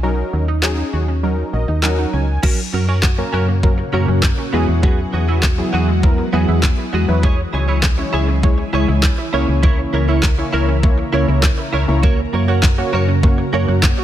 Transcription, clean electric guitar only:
2.43 2.59 C#4 medium
2.43 2.60 F#4 medium
2.43 2.60 A#4 medium
2.73 2.86 C#4 medium
2.73 2.86 F#4 medium
2.73 2.86 A#4 medium
2.88 3.01 C#4 medium
2.88 3.01 F#4 medium
2.88 3.01 A#4 medium
3.18 muted clean electric guitar stroke soft
3.33 3.49 C#4 medium
3.33 3.48 F#4 medium
3.33 3.47 A#4 medium
3.48 muted clean electric guitar stroke soft
3.63 muted clean electric guitar stroke soft
3.78 muted clean electric guitar stroke medium
3.93 4.09 C#4 medium
3.93 4.08 F#4 medium
3.93 4.07 A#4 medium
4.08 muted clean electric guitar stroke soft
4.38 muted clean electric guitar stroke medium
4.53 4.69 B3 medium
4.53 4.68 F#4 medium
4.53 4.67 G#4 medium
4.68 muted clean electric guitar stroke soft
4.83 4.99 B3 medium
4.83 5.00 F#4 medium
4.83 5.00 G#4 medium
5.13 5.26 B3 medium
5.13 5.26 F#4 medium
5.13 5.27 G#4 medium
5.28 5.42 B3 medium
5.28 5.41 F#4 medium
5.28 5.41 G#4 medium
5.43 muted clean electric guitar stroke soft
5.58 muted clean electric guitar stroke soft
5.73 5.89 B3 medium
5.73 5.88 F#4 medium
5.73 5.87 G#4 loud
5.88 muted clean electric guitar stroke medium
6.03 muted clean electric guitar stroke soft
6.18 muted clean electric guitar stroke soft
6.33 6.49 B3 medium
6.33 6.48 F#4 medium
6.33 6.47 G#4 medium
6.48 muted clean electric guitar stroke soft
6.63 muted clean electric guitar stroke soft
6.78 muted clean electric guitar stroke soft
6.93 7.09 B3 medium
6.93 7.08 F#4 medium
6.93 7.07 G#4 medium
7.08 muted clean electric guitar stroke soft
7.23 7.39 E4 medium
7.23 7.40 G#4 medium
7.23 7.40 C#5 medium
7.53 7.66 E4 medium
7.53 7.66 G#4 medium
7.53 7.67 C#5 medium
7.68 7.82 E4 medium
7.68 7.81 G#4 medium
7.68 7.81 C#5 medium
7.98 muted clean electric guitar stroke soft
8.13 8.29 E4 medium
8.13 8.28 G#4 medium
8.13 8.27 C#5 medium
8.28 muted clean electric guitar stroke soft
8.43 muted clean electric guitar stroke soft
8.58 muted clean electric guitar stroke soft
8.73 8.89 E4 medium
8.73 8.88 G#4 medium
8.73 8.87 C#5 loud
8.88 muted clean electric guitar stroke medium
9.18 muted clean electric guitar stroke soft
9.33 9.49 E4 medium
9.33 9.48 A#4 medium
9.33 9.47 C#5 medium
9.48 muted clean electric guitar stroke soft
9.63 9.79 E4 medium
9.63 9.80 A#4 medium
9.63 9.80 C#5 medium
9.93 10.06 E4 medium
9.93 10.06 A#4 medium
9.93 10.07 C#5 medium
10.08 10.22 E4 medium
10.08 10.21 A#4 medium
10.08 10.21 C#5 medium
10.38 muted clean electric guitar stroke soft
10.53 10.69 E4 medium
10.53 10.68 A#4 medium
10.53 10.67 C#5 medium
10.68 muted clean electric guitar stroke soft
10.83 muted clean electric guitar stroke soft
10.98 muted clean electric guitar stroke soft
11.13 11.29 E4 medium
11.13 11.28 A#4 medium
11.13 11.27 C#5 medium
11.28 muted clean electric guitar stroke soft
11.43 muted clean electric guitar stroke soft
11.58 muted clean electric guitar stroke soft
11.73 11.89 E4 medium
11.73 11.88 A#4 medium
11.73 11.87 C#5 medium
11.88 muted clean electric guitar stroke soft
12.03 12.19 F#4 medium
12.03 12.20 A#4 medium
12.03 12.20 C#5 medium
12.33 12.46 F#4 medium
12.33 12.46 A#4 medium
12.33 12.47 C#5 medium
12.48 12.62 F#4 medium
12.48 12.61 A#4 medium
12.48 12.61 C#5 medium
12.63 muted clean electric guitar stroke soft
12.78 muted clean electric guitar stroke soft
12.93 13.09 F#4 medium
12.93 13.08 A#4 medium
12.93 13.07 C#5 medium
13.08 muted clean electric guitar stroke soft
13.23 muted clean electric guitar stroke soft
13.38 muted clean electric guitar stroke soft
13.53 13.69 F#4 medium
13.53 13.68 A#4 medium
13.53 13.67 C#5 medium
13.68 muted clean electric guitar stroke medium
13.98 muted clean electric guitar stroke soft

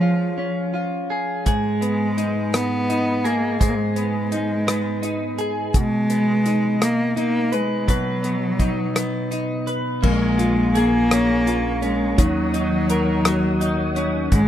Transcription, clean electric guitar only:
0.00 1.46 F3 medium
0.00 0.36 C#4 soft
0.00 0.73 F4 soft
0.00 1.10 G#4 soft
0.38 1.53 C#4 soft
0.74 1.53 F4 soft
1.10 1.46 G#4 soft
1.46 3.59 G#2 medium
1.46 3.23 G#4 soft
1.81 3.96 B3 soft
2.17 2.89 D#4 soft
2.90 4.31 D#4 soft
3.24 3.59 G#4 soft
3.60 5.74 G#2 medium
3.60 5.37 G#4 soft
3.96 4.67 B3 soft
4.32 5.02 D#4 soft
4.67 6.10 B3 soft
5.03 6.45 D#4 soft
5.39 5.74 G#4 medium
5.74 7.86 B2 medium
6.10 6.81 B3 soft
6.46 7.15 D#4 soft
7.16 8.58 D#4 soft
7.52 7.87 B4 soft
7.88 10.04 B2 medium
7.88 9.66 B4 medium
8.23 8.94 B3 soft
8.60 9.30 D#4 soft
8.95 10.11 B3 soft
9.31 10.11 D#4 soft
9.67 10.11 B4 soft
10.02 13.25 A#3 medium
10.38 11.45 F4 soft
10.75 12.26 G#4 medium
11.11 11.82 C#4 medium
11.47 12.26 F4 medium
11.82 12.57 C#4 soft
12.18 14.47 D#3 medium
12.54 13.60 D#4 soft
12.90 14.40 A#4 medium
13.26 14.47 F#3 medium
13.61 14.47 D#4 medium
13.96 14.39 C#4 medium
14.32 14.47 G#2 medium

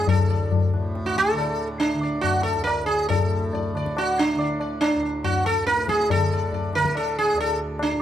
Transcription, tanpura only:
0.00 0.12 D2 medium
0.00 0.73 A2 medium
0.00 1.33 D3 medium
0.12 2.54 D2 medium
0.74 3.15 A2 medium
1.33 1.94 D3 medium
1.94 3.73 D3 soft
2.54 4.94 D2 soft
3.16 5.54 A2 medium
3.73 4.34 D3 medium
4.34 6.14 D3 medium
4.95 7.33 D2 soft
5.54 7.92 A2 medium
6.14 6.75 D3 medium
6.75 8.02 D3 medium
7.33 8.02 D2 medium
7.93 8.02 A2 medium

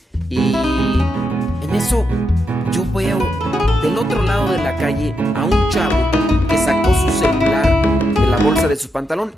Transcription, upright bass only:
0.14 0.38 E2 medium
0.54 0.78 B1 medium
0.94 1.06 E2 medium
1.48 1.72 E2 medium
1.89 2.13 B1 medium
2.29 2.41 E2 medium
2.84 3.08 A1 medium
3.22 3.46 E2 medium
3.63 3.75 A1 medium
4.16 4.40 A1 medium
4.56 4.81 E2 medium
4.96 5.08 A1 medium
5.51 5.75 E1 medium
5.92 6.16 B1 medium
6.31 6.63 E1 medium
6.84 7.08 C#2 medium
7.24 7.48 G#1 medium
7.63 7.96 C#2 medium
8.17 8.41 G#1 medium
8.57 8.73 D#2 medium

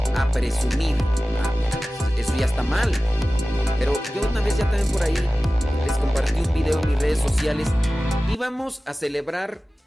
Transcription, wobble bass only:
0.00 0.15 A1 medium
0.16 0.42 A1 loud
0.44 0.70 A1 loud
0.72 1.14 A1 loud
1.17 1.69 A1 loud
2.28 2.37 D2 loud
2.39 2.65 A1 medium
2.66 2.92 A1 medium
2.94 3.36 A1 loud
3.39 3.92 A1 loud
4.22 4.31 G1 loud
4.33 4.59 A1 medium
4.61 4.87 A1 loud
4.89 5.15 A1 medium
5.16 5.58 A1 medium
5.61 5.86 D2 loud
5.89 6.42 A1 loud
6.44 6.81 E2 loud
6.83 7.09 A1 loud
7.11 7.37 A1 loud

